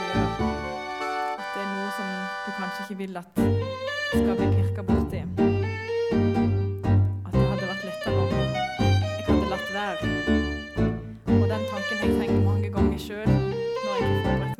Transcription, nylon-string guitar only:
0.14 D3 A3 D4 G4
0.39 D3 A3 D4 F#4
3.37 D3 G3 A#3 D4 G4
4.13 D3 G3 A#3 D4 G4
4.38 D3 G3 A#3 D4 G4
4.88 D3 G3 A#3 D4 G4
5.37 D#3 G3 A#3 D#4 G4
6.11 D#3 G3 A#3 D#4 G4
6.34 D#3 G3 A#3 D#4 G4
6.84 D#3 G3 A#3 D#4 G4
7.33 C3 D#3 G3 C4 G4
8.06 C3 D#3 G3 C4 G4
8.30 C3 D#3 G3 C4 G4
8.79 C3 D#3 G3 C4 G4
9.28 D3 A3 D4 F#4
10.01 D3 A3 D4 F#4
10.26 D3 A3 D4 F#4
10.77 D3 A3 D4 F#4
11.27 D3 G3 A#3 D4 G4
12.02 D3 G3 A#3 D4 G4
12.27 D3 G3 A#3 D4 G4
12.77 D3 G3 A#3 D4 G4
13.26 C3 G3 C4 D4 G4
14.00 C3 G3 C4 D4 G4
14.24 C3 G3 C4 D4 G4

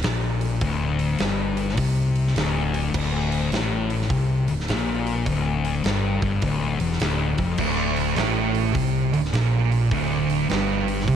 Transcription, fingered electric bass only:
0.04 A#1
0.61 D1
1.20 G1
1.78 C2
2.36 D1
2.94 D1
3.52 A1
4.10 C2
4.49 D1
4.69 A#1
5.26 D1
5.85 G1
6.22 G1
6.42 D1
6.81 E1
7.01 D1
7.38 F1
7.58 D1
8.17 A1
8.75 C2
9.13 D1
9.33 A#1
9.91 D1
10.51 G1
11.08 C2

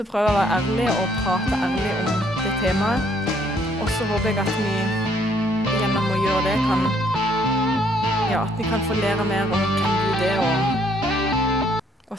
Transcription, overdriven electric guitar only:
0.27 A2 A3
0.57 C3 C4
0.86 A2 A3
1.46 C3 C4
1.77 A2 A3
2.07 A2
2.37 C3 C4
2.66 G2 G3
3.26 D3 D4
3.56 E3 E4
3.86 A2 A3
4.16 G2 G3
4.46 A2 A3
5.06 A2 A3
5.65 C3 C4
5.96 A2
6.25 D3 D4
6.55 C3 C4
6.85 A2
7.16 A2 A3
7.45 C3 C4
7.75 A2
8.03 A2 A3
8.33 A2
8.63 E3 E4
8.93 A2 A3
9.53 G2 G3
9.82 A2 A3
10.42 C3 C4
10.72 A2
11.02 D3 D4
11.33 C3 C4
11.64 A2

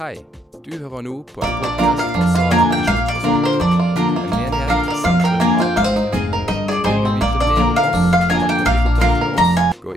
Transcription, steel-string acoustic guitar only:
1.41 A#2
1.78 D3 A#3 D4 F4
1.97 D4 F4
2.14 F2
2.50 D3 A#3 D4 F4
2.87 A#2
3.23 D3 A#3 D4 F4
3.60 F2
3.96 D3 A#3 D4 F4
4.16 D4 F4
4.33 A#2
4.68 D3 A#3 D4 F4
5.04 F2
5.40 D3 A#3 D4 F4
5.60 D4 F4
5.76 G#2
6.13 G#3 C4 D#4 G#4
6.48 G2
6.84 G#2
7.21 A#2
7.56 D3 A#3 D4 F4
7.93 F2
8.30 D3 A#3 D4 F4
8.65 A#2
9.00 D3 A#3 D4 F4
9.37 F2

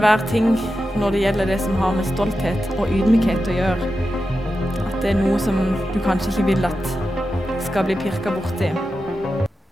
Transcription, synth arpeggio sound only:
0.15 C3
0.31 G#2
0.47 C4
0.63 F2
0.79 C4
0.95 C3
1.10 D#3
1.26 C3
1.42 G#2
1.58 C4
1.74 F2
1.90 C4
2.06 C3
2.22 D#3
2.38 C3
2.54 G#2
2.70 C4
2.86 F2
3.02 C4
3.18 C3
3.34 D#3
3.50 C3
3.66 G#2
3.82 C4
3.98 F2
4.14 C4
4.30 C3
4.46 D#3
4.62 C3
4.78 G#2
4.94 C4
5.10 F2
5.26 C4
5.42 C3
5.58 D#3
5.73 C3
5.89 G#2
6.05 C4
6.21 F2
6.37 C4
6.53 C3
6.69 D#3
6.85 C3
7.01 G#2
7.17 C4
7.33 F2
7.49 C4
7.64 C3
7.80 D#3
7.96 C3
8.12 G#2
8.28 C4
8.44 F2
8.60 G2
8.76 C#4
8.92 C#3
9.08 F3
9.24 C#3
9.40 G2

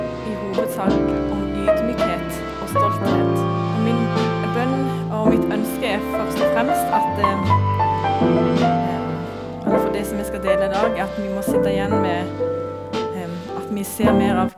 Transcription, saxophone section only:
Already playing: B2 D#3 F3
0.88 D3 A3 E4
3.05 F3 G4
5.26 D3 C4
7.44 G3 B3 D4 A4

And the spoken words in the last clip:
i hovedsak om ydmykhet og stolthet. Og min bønn og mitt ønske er først og fremst at em, Eller for det som jeg skal dele i dag, at vi må sitte igjen med um, at vi ser mer av